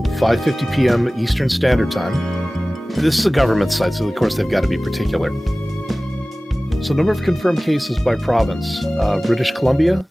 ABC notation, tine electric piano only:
X:1
M:4/4
L:1/8
Q:1/4=72
K:Ab
V:1 name="Tine electric piano"
[B,EGA]4 [B,DFA]4 | [B,CEF]2 [B,CE_G]2 [C,A,EF]4 | [A,B,EG]4 [G,A,B,DF]4 |]